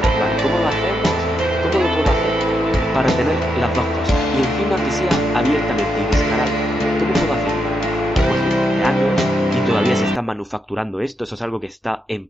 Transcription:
<<
  \new Staff \with { instrumentName = "Grand piano" } { \time 6/8 \key a \minor \tempo 4. = 59 << { r2. | r2 e''8 b''8 | r2. | r2 a''16 g''16 f''8 |
r2. | } \\ { <c'' a'' b''>4~ <c'' a'' b''>16 r16 <c'' a'' b''>4~ <c'' a'' b''>16 r16 | <b' c'' a''>4~ <b' c'' a''>16 r16 <b' c'' a''>4~ <b' c'' a''>16 r16 | <a' d'' f''>4~ <a' d'' f''>16 r16 <a' d'' f''>4~ <a' d'' f''>16 r16 | <a' d'' f''>4~ <a' d'' f''>16 r16 <a' d'' f''>4~ <a' d'' f''>16 r16 |
<g' c'' e''>4~ <g' c'' e''>16 r16 <g' c'' e''>4~ <g' c'' e''>16 r16 | } >> }
  \new Staff \with { instrumentName = "Electric slide guitar" } { \time 6/8 \key a \minor c''8 d''8 a'4 c''8 a'8 | a'2 r4 | r2. | r2. |
c''2~ c''16 a'8 g'16 | }
  \new Staff \with { instrumentName = "Overdriven electric guitar" } { \time 6/8 \key a \minor <a, e a c' e'>8 <a c' e'>8 <e a c' e'>8 <a c' e'>8 <e a c' e'>8 <a c' e'>8 | <a, e a c' e'>8 <a c' e'>8 <e a c' e'>8 <a c' e'>8 <e a c' e'>8 <a c' e'>8 | <d a d' f'>8 <a d' f'>8 <d a d' f'>8 <a d' f'>8 <d a d' f'>8 <a d' f'>8 | <d a d' f'>8 <a d' f'>8 <d a d' f'>8 <a d' f'>8 <d a d' f'>8 <a d' f'>8 |
<c e g c' e'>8 <g c' e'>8 <e g c' e'>8 <g c' e'>8 <e g c' e'>8 <g c' e'>8 | }
  \new Staff \with { instrumentName = "Steel-string acoustic guitar" } { \time 6/8 \key a \minor <a, e c' e'>4 <e c' e'>8 <a, e c' e'>4 <c' e'>8 | <a, e c' e'>4 <e c' e'>8 <a, e c' e'>4 <c' e'>8 | <d a d' f'>4 <d a d' f'>8 <d a d' f'>4 <a d' f'>8 | <d a d' f'>4 <d a d' f'>8 <d a d' f'>4 <a d' f'>8 |
<c e g c' e'>4 <e g c' e'>8 <c e g c' e'>4 <g c' e'>8 | }
  \new Staff \with { instrumentName = "Fingered electric bass" } { \clef bass \time 6/8 \key a \minor a,,4 a,,8 e,4. | a,,4 a,,8 e,4. | d,4 d,8 a,,4. | d,4 d,8 a,,4. |
c,4 c,8 g,4. | }
  \new DrumStaff \with { instrumentName = "Drums" } \drummode { \time 6/8 <bd cymr>8 cymr8 cymr8 <cymr sn>8 cymr8 cymr8 | <bd cymr>8 cymr8 <bd cymr>8 <cymr sn>8 cymr8 cymr8 | <cymc bd>8 cymr8 cymr8 <cymr sn>8 cymr8 cymr8 | <bd cymr>8 cymr8 cymr8 <cymr sn>8 cymr8 cymr8 |
<bd cymr>8 cymr8 cymr8 <cymr sn>8 cymr8 cymr8 | }
>>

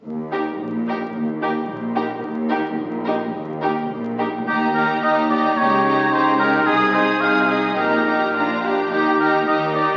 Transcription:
<<
  \new Staff \with { instrumentName = "Violin section" } { \time 2/4 \key ees \major \tempo 4 = 108 r8 bes'8 r8 bes'8 | r8 bes'8 r8 bes'8 | r8 bes'8 r8 bes'8 | r8 bes'8 r8 bes'8 |
bes''8 bes''8 bes''8 bes''8 | bes''8 bes''8 bes''8 bes''8 | ees'''8 ees'''8 ees'''8 ees'''8 | bes''8 bes''8 bes''8 bes''8 |
bes''8 bes''8 bes''8 bes''8 | }
  \new Staff \with { instrumentName = "Oboe" } { \time 2/4 \key ees \major r2 | r2 | r2 | r2 |
g'8 bes'8 ees''8 d''8 | des''4 c''8 bes'8 | aes'8 c''8 f''8 ees''8 | bes'4. r8 |
g'8 bes'8 ees''8 d''8 | }
  \new Staff \with { instrumentName = "Violin section" } { \time 2/4 \key ees \major r8 g'8 r8 g'8 | r8 g'8 r8 g'8 | r8 g'8 r8 g'8 | r8 g'8 r8 g'8 |
g'8 g'8 g'8 g'8 | g'8 g'8 g'8 g'8 | aes'8 aes'8 aes'8 aes'8 | g'8 g'8 f'8 g'8 |
g'8 g'8 g'8 g'8 | }
  \new Staff \with { instrumentName = "Viola section" } { \time 2/4 \key ees \major r8 ees'8 r8 ees'8 | r8 ees'8 r8 ees'8 | r8 ees'8 r8 ees'8 | r8 ees'8 r8 ees'8 |
ees'8 ees'8 ees'8 ees'8 | ees'8 ees'8 ees'8 ees'8 | ees'8 ees'8 ees'8 ees'8 | ees'8 ees'8 d'8 d'8 |
ees'8 ees'8 ees'8 ees'8 | }
  \new Staff \with { instrumentName = "Cello section" } { \clef bass \time 2/4 \key ees \major ees,4 bes,4 | ees,4 bes,4 | ees,4 bes,4 | ees,4 bes,4 |
ees,4 ees,4 | des4 des4 | c4 c4 | bes,4 bes,4 |
ees4 ees4 | }
  \new Staff \with { instrumentName = "Double bass section" } { \clef bass \time 2/4 \key ees \major ees,4 bes,,4 | ees,4 bes,,4 | ees,4 bes,,4 | ees,4 bes,,4 |
ees,4 ees,4 | des,4 des,4 | c,4 c,4 | bes,,4 bes,,4 |
ees,4 ees,4 | }
>>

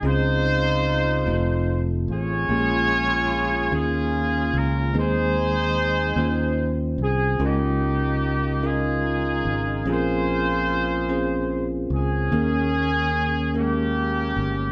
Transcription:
<<
  \new Staff \with { instrumentName = "Horn section" } { \time 6/8 \key ees \mixolydian \tempo 4. = 49 << { c''2 r8 des''8~ | des''4. aes'4 bes'8 | c''2 r8 aes'8 | g'4. aes'4. |
c''2 r8 aes'8~ | aes'4. g'4. | } \\ { <ees' f'>2 r8 <f' aes'>8~ | <f' aes'>4. <des' f'>4. | <ees' aes'>2 r4 | <bes ees'>4. <ees' f'>4. |
<f' aes'>2 r8 des'8~ | des'4. <bes des'>4. | } >> }
  \new Staff \with { instrumentName = "Tine electric piano" } { \time 6/8 \key ees \mixolydian <c' des' ees' f' aes'>4~ <c' des' ees' f' aes'>16 r16 <a c' ees' f' g' a'>4~ <a c' ees' f' g' a'>16 r16 | <aes bes des' f' g' aes'>4~ <aes bes des' f' g' aes'>16 r16 <bes des' ees' f' aes'>4~ <bes des' ees' f' aes'>16 r16 | <aes c' ees' aes' ces'' c''>4~ <aes c' ees' aes' ces'' c''>16 r16 <des' ees' f' c'' g''>4~ <des' ees' f' c'' g''>16 r16 | <aes des' ees' f' bes'>4~ <aes des' ees' f' bes'>16 r16 <des' ees' f' aes' bes'>4~ <des' ees' f' aes' bes'>16 r16 |
<c' des' f' aes' a' bes'>4~ <c' des' f' aes' a' bes'>16 r16 <c' des' f' aes' c''>4~ <c' des' f' aes' c''>16 r16 | <bes des' ees' aes' bes'>4~ <bes des' ees' aes' bes'>16 r16 <aes bes des' ees' g' bes'>4~ <aes bes des' ees' g' bes'>16 r16 | }
  \new Staff \with { instrumentName = "Tine electric piano" } { \clef bass \time 6/8 \key ees \mixolydian des4. r4. | bes,4. ees4. | ees4. ees4. | des4. r4. |
bes,4. r4. | ees4. r4. | }
  \new Staff \with { instrumentName = "Fingered electric bass" } { \clef bass \time 6/8 \key ees \mixolydian des,4. f,,4 a,,8 | bes,,4. ees,4 des,8 | ees,4. ees,4 c,8 | des,2~ des,8 aes,,8 |
bes,,2~ bes,,8 des,8 | ees,2~ ees,8 g,,8 | }
>>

